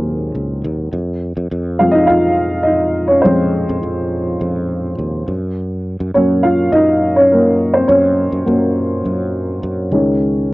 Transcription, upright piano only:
Already playing: D#3 F#3 G#3 A#3 C4 G#4 A#4 C5
1.79 F3 G#3 C4 F4 F5
1.91 D#4 D#5
2.07 F4 F5
2.63 D#4 D#5
3.08 C#4 C#5
3.22 F3 G#3 C4 C5
6.14 F#3 A#3 C#4 C#5
6.43 F4 F5
6.72 D#4 D#5
7.16 C#4 C#5
7.32 A#3 A#4
7.74 C4 C5
7.88 C#4 C#5
8.46 F#3 A#3 C#4
9.92 D#3 G#3 C#4

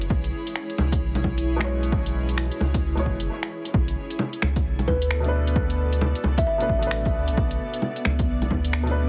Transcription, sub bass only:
0.10 B1
0.79 C#2
1.02 B1
1.24 B1
2.61 C#2
3.06 F#1
3.74 B1
4.43 C#2
4.65 B1
4.88 D2
6.24 C#2
6.69 A1
7.15 D2
7.29 B1
7.37 B1
8.06 C#2
8.29 B1
8.51 D2

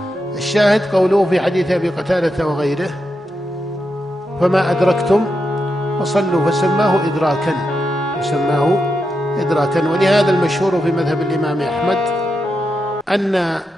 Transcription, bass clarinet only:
0.14 C#3
1.19 C#3
2.23 C#3
3.24 C#3
4.25 C#3
5.23 C#3
6.28 C#3
7.23 C#3
8.13 C#3
9.02 C#3
9.86 C#3
10.71 C#3
11.57 C3
12.44 C3

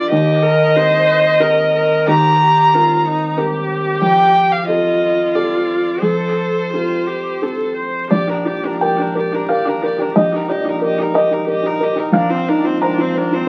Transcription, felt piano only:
Already playing: A#1 D4 F4 A#4
0.12 D#2
0.75 C4 G4 A#4
1.40 C4 G4 A#4
2.07 D#2
2.74 C4 G4 A#4
3.37 C4 G4 A#4
4.02 F2
4.67 C4 G4 A4
5.35 C4 G4 A4
6.02 F2
6.73 C4 G4 A4
7.42 C4 G4 A4
8.11 A#1 D5
8.27 G4
8.45 F4
8.65 G4
8.81 A#4 G5
8.99 G4
9.15 A#4
9.34 G4
9.49 A#4 F5
9.68 G4
9.83 A#4
9.99 G4
10.16 A#1 D#5
10.34 G4
10.49 F4 D5
10.65 G4
10.82 A#4
10.99 G4
11.14 A#4 D#5
11.31 G4
11.47 A#4
11.63 G4
11.80 A#4
11.96 G4
12.12 A#1 F5
12.30 F4
12.49 D#4
12.64 F4
12.82 C5 A#5
12.98 F4
13.15 C5
13.32 F4

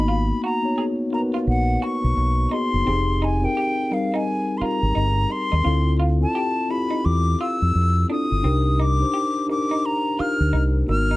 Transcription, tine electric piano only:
Already playing: A#3 B3 D#4 F#4
0.63 B3 D#4 F#4 C#5
1.11 B3 D#4 F#4 A#4
1.20 B4
2.50 B3 D#4 F#4 G#4
2.85 C4 D#4 G4 G#4
3.42 C4 D#4 G4 A#4
3.90 G3 C4 D#4 A#4
4.60 C4 D#4 G4 A#4
5.64 C4 E4 F4 A4
6.20 C4 E4 F4 A4
6.69 C4 E4 F4 G4
8.08 C4 E4 F4 A4
8.43 D4 D#4 G4 A#4
9.00 D4 D#4 G4 C5
9.47 D4 D#4 G4 A#4
10.17 D4 D#4 G4 A#4
10.87 A#3 D#4 F#4 A#4
10.93 B3

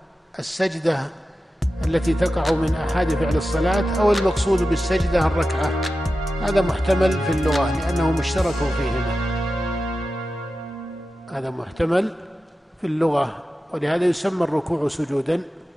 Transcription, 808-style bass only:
1.62 A#1
1.83 A#1
2.68 A#1
3.31 A#1
4.37 A#1
5.00 D#1
5.21 D#2
6.06 D#1
6.69 C#2
7.12 G#2
7.33 C#2
7.75 C#2
8.38 A#1

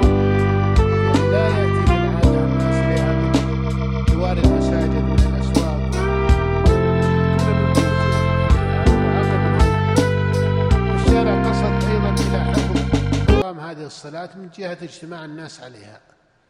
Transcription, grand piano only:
0.00 G2 B3 D4 F4 G4
2.22 C3 C4 D4 E4 A#4
4.43 C3 C4 D4 D#4 G4
4.51 E4
6.64 F3 E4 G4 A4
8.85 G2 A#3 F4 G4 A4
8.92 B3
11.05 C3 C4 F4 G4 A#4
13.28 G#2 C4 D#4 G#4 A#4
13.36 C5

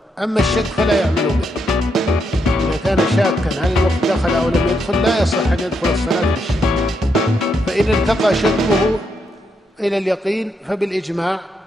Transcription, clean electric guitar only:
0.39 B3 F#4 G#4 D5
0.65 muted clean electric guitar stroke
0.78 B3 F#4 G#4 D5
0.91 muted clean electric guitar stroke
1.04 muted clean electric guitar stroke
1.17 B3 F#4 G#4 D5
1.30 muted clean electric guitar stroke
1.42 muted clean electric guitar stroke
1.56 muted clean electric guitar stroke
1.68 B3 F#4 G#4 D5
1.82 muted clean electric guitar stroke
1.94 muted clean electric guitar stroke
2.08 B3 F#4 G#4 D5
2.21 muted clean electric guitar stroke
2.33 muted clean electric guitar stroke
2.46 B3 E4 G4 C#5
2.85 muted clean electric guitar stroke
2.97 B3 E4 G4 C#5
3.11 muted clean electric guitar stroke
3.24 B3 E4 G4 C#5
3.36 muted clean electric guitar stroke
3.51 muted clean electric guitar stroke
3.63 muted clean electric guitar stroke
3.76 B3 E4 G4 C#5
3.89 muted clean electric guitar stroke
4.02 muted clean electric guitar stroke
4.15 muted clean electric guitar stroke
4.28 B3 E4 G4 C#5
4.41 muted clean electric guitar stroke
4.54 B3 F#4 G#4 D5
4.80 muted clean electric guitar stroke
4.93 B3 F#4 G#4 D5
5.06 muted clean electric guitar stroke
5.19 muted clean electric guitar stroke
5.32 B3 F#4 G#4 D5
5.45 muted clean electric guitar stroke
5.59 muted clean electric guitar stroke
5.72 muted clean electric guitar stroke
5.85 B3 F#4 G#4 D5
5.98 muted clean electric guitar stroke
6.10 muted clean electric guitar stroke
6.23 B3 F#4 G#4 D5
6.36 muted clean electric guitar stroke
6.50 muted clean electric guitar stroke
6.62 B3 E4 G4 C#5
7.02 muted clean electric guitar stroke
7.15 B3 E4 G4 C#5
7.29 muted clean electric guitar stroke
7.41 B3 E4 G4 C#5
7.54 muted clean electric guitar stroke
7.67 muted clean electric guitar stroke
7.80 muted clean electric guitar stroke
7.92 B3 E4 G4 C#5
8.06 muted clean electric guitar stroke
8.19 muted clean electric guitar stroke
8.32 muted clean electric guitar stroke
8.45 B3 E4 G4 C#5
8.57 muted clean electric guitar stroke
8.70 B3 F#4 G#4 D5

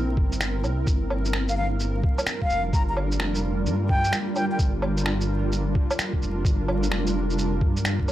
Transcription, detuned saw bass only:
Already playing: A#1
0.17 G1
0.64 C2
0.87 G1
2.50 F1
2.73 G1
3.19 F1
3.66 G2
4.59 G1
6.22 F1
6.45 G1
6.92 F1
7.61 G2
8.08 G1

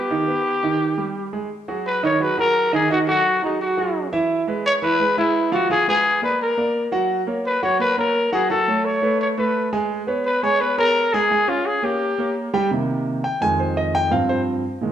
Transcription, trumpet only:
Already playing: G4
1.87 B4
2.05 C#5
2.22 B4
2.39 A#4
2.74 G#4
2.92 F#4
3.08 F#4
3.43 D#4
3.61 F#4
4.66 C#5
4.83 B4
5.18 E4
5.53 F#4
5.71 G#4
5.89 G#4
6.24 B4
6.42 A#4
7.46 B4
7.63 C#5
7.80 B4
7.98 A#4
8.33 G#4
8.50 A4
8.85 C#5
9.21 C#5
9.38 B4
10.25 B4
10.43 C#5
10.60 B4
10.78 A#4
11.13 G#4
11.49 F4
11.66 G#4
11.84 G4

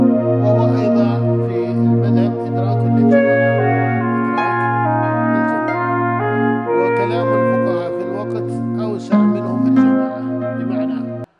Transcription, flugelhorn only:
3.12 C#5
3.59 F#4
4.01 F4
4.85 D#4
5.74 F4
6.20 G#4
6.66 A#4
7.09 C5

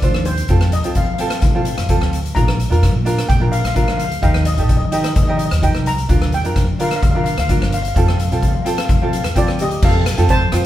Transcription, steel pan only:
Already playing: D5
0.26 C5
0.73 D#5
0.97 F5
1.06 F5
1.14 F5
1.20 F5
1.27 F5
1.34 F5
1.41 F5
1.48 F5
1.56 F5
1.62 F5
1.68 F5
1.77 F5
1.84 F5
1.92 F5
2.35 A#5
3.29 G5
3.52 F5
3.60 F5
3.67 F5
3.75 F5
3.83 F5
3.91 F5
3.98 F5
4.05 F5
4.23 F5
4.46 D#5
4.54 D#5
4.62 D#5
4.70 D#5
4.77 D#5
4.85 D#5
4.93 D#5
5.00 D#5
5.08 D#5
5.15 D#5
5.23 D#5
5.30 D#5
5.37 D#5
5.46 D#5
5.64 G5
5.87 A#5
6.34 G5
6.81 F5
6.89 F5
6.96 F5
7.03 F5
7.11 F5
7.17 F5
7.24 F5
7.39 F5
7.74 F5
7.82 F5
7.88 F5
7.95 F5
8.04 F5
8.10 F5
8.17 F5
8.25 F5
8.33 F5
8.39 F5
8.48 F5
8.55 F5
8.62 F5
8.78 F5
8.85 F5
8.94 F5
9.02 F5
9.09 F5
9.17 F5
9.37 F4 D5
9.61 G4 D#5
9.84 A4 F5
10.30 C5 A5

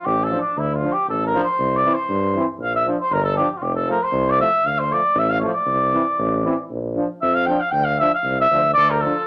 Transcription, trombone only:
0.30 F3
0.83 F3
1.34 F3
1.85 E3
2.35 E3
2.87 F3
3.38 F3
3.88 F3
4.38 F3
4.91 F3
5.42 F3
5.93 E3
6.44 E3
6.96 F3
7.48 F3
8.00 F3
8.51 F3
9.03 F3

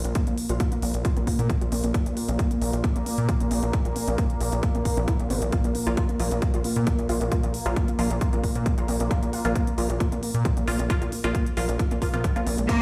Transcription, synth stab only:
5.53 F3 A#3 F4
5.87 F3 A#3 F4
6.20 F3 A#3 F4
7.09 F3 A#3 F4
7.32 F3 A#3 F4
7.66 F3 A#3 F4
7.99 F3 A#3 F4
9.11 F3 A#3 F4
9.45 F3 A#3 F4
9.78 F3 A#3 F4
10.68 F3 A#3 F4
10.90 F3 A#3 F4
11.24 F3 A#3 F4
11.57 F3 A#3 F4
12.02 F3 A#3 F4
12.14 F3 A#3 F4
12.36 F3 A#3 F4
12.69 F3 A#3 F4

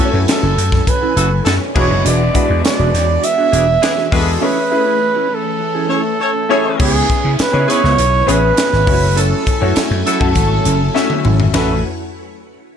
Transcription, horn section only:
1.16 E4 F#4 A4
1.45 E4 F#4 A4
1.74 B3 D4 G#4
3.53 B3 D4 G#4
3.82 B3 D4 G#4
4.12 F#4 G#4 B4
5.90 C#4 A4 C#5
6.20 C#4 A4 C#5
6.50 E4 G#4 C#5
6.80 E4 G#4 B4
7.68 E4 G#4 B4
9.16 E4 F#4 A4
10.06 E4 F#4 A4
11.54 F#3 E4 B4

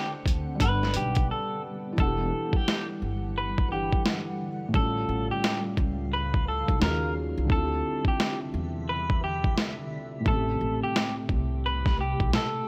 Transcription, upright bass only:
0.26 D2
0.60 G1
0.96 B1
1.98 E1
3.02 G1
4.74 A1
5.09 A1
5.78 C#2
6.69 B1
6.81 D#2
7.38 C2
7.50 D2
8.54 E2
10.26 A1
10.61 A1
11.29 C2
12.20 B1

